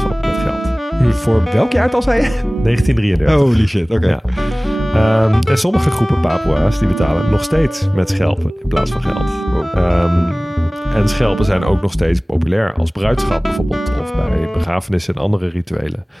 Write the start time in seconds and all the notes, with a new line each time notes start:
Already playing: E1 G4
0.11 E4
0.23 G3 A3 D4 E4 G4
0.31 A4
0.37 G1
0.51 B1
0.65 B1
0.77 D4
0.90 A1 E4
1.04 B1 D4
1.34 E2
1.46 B3
1.75 E2
1.88 B3
2.03 F#1
2.16 E1 G3 A3 D4 E4
2.44 G3 A3 D4 F#4
2.58 G1
2.72 B1
2.85 B1
3.14 A1
3.27 B1
3.55 E2
3.82 E2
3.97 E2
4.24 B1
4.36 E1 G3 A3 D4 F#4
4.51 B3
4.64 G3 A3 D4 F#4
4.79 G1
4.93 E2
5.20 E2 E4
5.33 E2 G4
5.47 G2 A4
5.73 E2 G4
6.17 E2
6.30 E4
6.44 F#1
6.56 G1 A3 B3 D4 E4
6.83 A3 B3 D4 E4
7.00 A1
7.13 B1
7.27 B1
7.39 D5
7.55 G1
7.68 C#5
7.82 G2
7.95 B4
8.09 G2
8.23 G2 A4
8.37 E2
8.50 G4
8.64 F#1
8.77 E1 G3 A3 D4 F#4 A4
8.91 G4
9.04 G3 A3 D4 E4 G4
9.12 G4
9.19 G1
9.33 B1
9.47 B1
9.62 E4
9.74 A1 G4
9.89 B1 E4
10.16 E2
10.31 D4
10.57 E2
10.72 D4
10.85 F#1
10.98 E1 G3 A3 D4 F#4
11.24 G3 A3 D4 A4
11.40 G1
11.45 E4
11.53 B1 D4
11.62 B3
11.67 B1
11.72 D4
11.94 A1
12.08 B1
12.35 E2
12.77 E2
13.04 F#1
13.17 E1 G3 A3 D4 F#4 G4
13.31 E4
13.44 G3 A3 D4 E4 F#4
13.59 G1
13.72 B1 D4
13.87 B1
14.00 B3
14.14 A1
14.27 B1 A3
14.56 E2